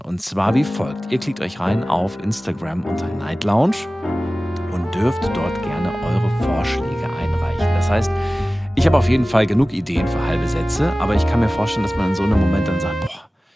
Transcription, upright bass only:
5.23 G#1
6.02 A#1
6.41 C2
6.81 D#1
7.21 E1
7.60 F1
8.39 G1
8.78 F1
9.17 G#1
9.58 A1
9.97 A#1
10.75 C2
11.14 D#2
11.54 C#2
11.93 D2
12.32 D#2

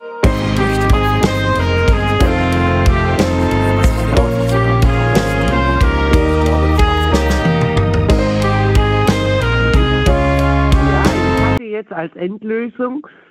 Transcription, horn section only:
0.58 G4
0.92 G#4
1.26 C5
1.60 A#4
1.93 G#4
2.23 A3 C4 F4
2.57 F4
2.89 G4
3.20 C4 D#4 A4
4.52 G4
4.84 C#4 F4 G#4
5.51 C5
5.81 D#4 G4 A#4
6.78 G#4
7.12 A#3 D#4 G4
8.43 G4
8.77 G#4
9.09 C5
9.41 A#4
9.75 G#4
10.08 G#3 C#4 F4
10.40 F4
10.74 G4
11.05 C4 D#4 A4

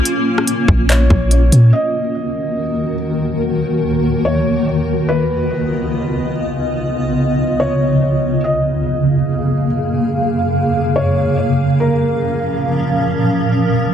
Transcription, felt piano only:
0.90 C#5
1.73 D#5
4.25 C#5
5.09 B4
7.60 C#5
8.44 D#5
10.96 C#5
11.80 A#4

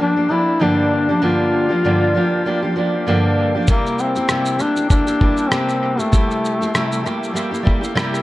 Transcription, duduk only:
0.01 D4
0.32 E4
0.63 D4
1.24 F4
3.69 A#3
4.00 C4
4.61 D4
4.90 D4
5.49 C4
5.99 A3

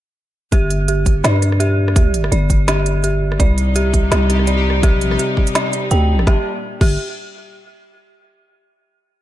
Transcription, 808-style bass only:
0.52 G1
1.24 G2
2.32 G1
3.40 C2
4.12 C2
4.87 B1
5.08 A#1
5.91 D2
6.27 G1
6.81 G1

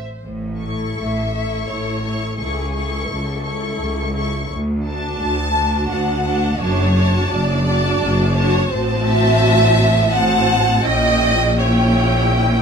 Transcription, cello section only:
0.23 A2
0.99 A2
1.71 A2
2.39 C#2
3.09 C#2
3.81 C#2
4.50 D2
5.20 D2
5.89 D2
6.58 F#2
7.30 F#2
8.01 F#2
8.70 A2
10.84 A#2

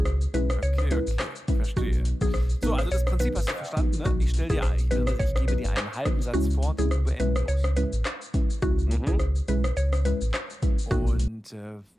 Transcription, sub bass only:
Already playing: C#2
0.34 B1
0.62 C#2
1.07 A1
1.77 B1
2.21 B1
2.62 A1
2.91 B1
3.36 G#1
4.05 B1
4.50 B1
4.91 A1
5.20 B1
5.64 G#1
6.34 C#2
6.78 C#2
7.20 B1
7.48 C#2
7.93 A1
8.63 C#2
9.07 C#2
9.48 B1
9.77 C#2
10.21 A1
10.91 B1

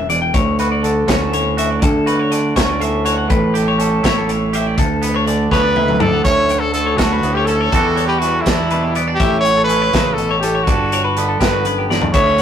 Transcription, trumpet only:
5.52 B4
6.00 A4
6.24 C#5
6.59 A4
6.73 A4
6.97 F#4
7.34 G4
7.46 A4
8.07 G4
8.19 F#4
8.41 E4
9.15 G4
9.40 C#5
9.64 B4
10.13 A4
10.40 G4
10.64 F#4
11.40 B4
12.13 C#5

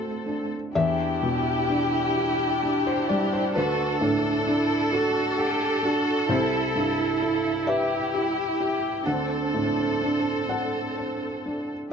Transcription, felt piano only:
Already playing: D2 A2 D4 F#4 A4 F#5
0.26 D4
0.75 E2 E5
1.23 B2
1.70 D4
2.17 G4
2.63 D4
2.87 C5
3.09 G3 D5
3.33 C5
3.55 D2 B4
4.01 A2
4.47 D4
4.92 A4
5.38 F#5
5.83 D4
6.29 C2 C5
6.76 G2
7.22 E4
7.67 B4 E5
8.14 G4
8.60 E4
9.06 D2 F#5
9.54 A2
10.02 D4
10.49 A4 F#5
10.98 C5
11.46 D4

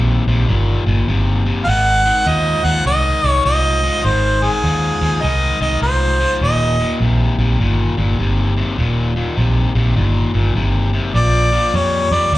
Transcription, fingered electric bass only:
Already playing: A#1
0.27 A#1
0.49 G1
0.87 G1
1.08 G1
1.67 G#1
2.26 D#2
2.64 D#2
2.86 C2
3.24 C2
3.45 C2
4.05 G#1
4.64 D#2
5.01 D#2
5.23 C2
5.60 C2
5.82 C2
6.41 D#1
7.00 A#1
7.38 A#1
7.59 G1
7.98 G1
8.19 G1
8.78 D#1
9.37 A#1
9.75 A#1
9.97 G1
10.35 G1
10.56 G1
11.14 A#1
11.74 F2
12.11 F2
12.32 D2

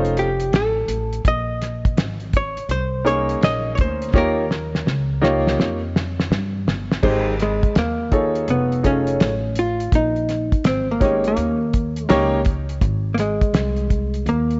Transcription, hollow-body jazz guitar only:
0.19 G4
0.55 A4
1.28 D#5
2.37 C#5
2.71 C5
3.07 C#5
3.44 D#5
3.75 C#5
3.81 C5
4.18 A#4
7.42 G#3
7.79 A#3
8.51 B3
8.86 C#4
9.59 F4
9.95 D#4
10.67 C4
10.91 A#3
11.04 G#3
11.28 A#3
12.07 G#3
13.14 A#3
13.20 G#3
14.29 A#3

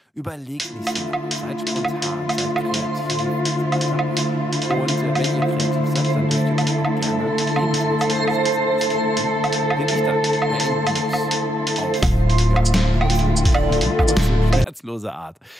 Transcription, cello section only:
0.60 D3 A3 E4 F4
6.31 A4
12.02 D3 A3 E4 F4

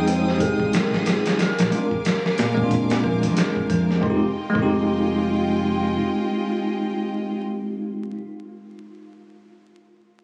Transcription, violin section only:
Already playing: G#3 F5 G5 D#6
1.39 A#4 F5 G#5 D6
4.03 G#3 F4 D#5 G5

